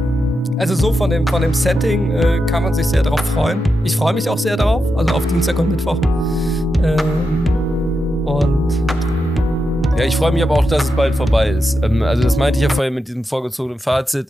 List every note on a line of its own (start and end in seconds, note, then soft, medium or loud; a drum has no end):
0.00 0.30 B1 loud
0.00 0.78 B2 loud
0.00 0.79 A3 loud
0.00 0.80 C#4 loud
0.00 0.80 D#4 loud
0.00 1.77 B4 loud
0.78 2.18 B1 loud
0.78 1.63 B2 medium
0.78 1.63 A3 medium
0.78 1.64 C#4 medium
0.78 1.64 D#4 medium
0.78 1.64 G#4 medium
0.78 kick medium
1.28 clap loud
1.73 2.16 B2 medium
1.73 2.16 A3 medium
1.73 2.17 C#4 medium
1.73 2.17 D#4 medium
1.73 2.18 B4 medium
2.21 2.91 A1 loud
2.21 3.90 A2 loud
2.21 3.90 A3 loud
2.21 3.91 C#4 loud
2.21 3.91 G#4 loud
2.21 3.91 B4 loud
2.21 kick loud
2.94 3.43 A1 loud
2.94 kick loud
3.18 clap loud
3.42 3.64 A2 loud
3.65 4.11 A2 loud
3.65 kick medium
4.13 4.58 D#4 medium
4.13 4.58 B4 medium
4.60 5.99 C2 loud
4.60 4.83 E4 medium
4.60 4.83 C#5 medium
4.60 kick medium
4.85 5.30 C#4 soft
4.85 5.09 A4 medium
5.07 5.91 F3 medium
5.07 5.92 C4 medium
5.07 5.92 E4 medium
5.07 5.93 G4 medium
5.07 5.93 A4 loud
5.07 clap loud
6.02 6.72 E1 loud
6.02 7.29 E3 loud
6.02 7.29 B3 loud
6.02 7.29 D#4 loud
6.02 7.30 F#4 loud
6.02 7.30 G#4 loud
6.02 kick loud
6.75 7.43 E1 medium
6.75 kick loud
6.99 clap loud
7.45 8.38 E1 loud
7.45 8.30 E3 medium
7.45 8.30 B3 medium
7.45 8.30 D#4 medium
7.45 8.31 F#4 medium
7.45 7.54 A#4 medium
7.45 kick medium
7.55 8.34 B4 medium
8.40 9.15 B1 loud
8.40 9.25 E3 medium
8.40 9.25 B3 medium
8.40 9.25 D#4 medium
8.40 9.26 F#4 medium
8.40 9.26 G#4 medium
8.40 kick medium
8.89 clap loud
9.13 9.36 E2 loud
9.35 9.82 E1 loud
9.35 9.78 E3 medium
9.35 9.78 B3 medium
9.35 9.79 D#4 medium
9.35 9.79 F#4 medium
9.35 9.80 B4 medium
9.35 kick medium
9.83 10.53 C#2 loud
9.83 11.52 C#3 loud
9.83 11.52 B3 loud
9.83 11.52 D#4 medium
9.83 11.53 E4 medium
9.83 9.91 B4 medium
9.83 kick loud
9.92 11.56 C#5 loud
10.55 11.24 C#2 medium
10.55 kick medium
10.80 clap loud
11.27 12.19 C#2 loud
11.27 kick loud
12.21 12.79 C2 loud
12.21 12.70 B3 medium
12.21 12.69 C#4 medium
12.21 12.70 D#4 medium
12.21 12.70 E4 medium
12.21 12.71 C#5 medium
12.21 kick medium
12.68 12.79 C3 medium
12.68 12.79 A#3 medium
12.68 12.79 D4 medium
12.68 12.79 E4 medium
12.68 12.79 C5 loud
12.68 clap loud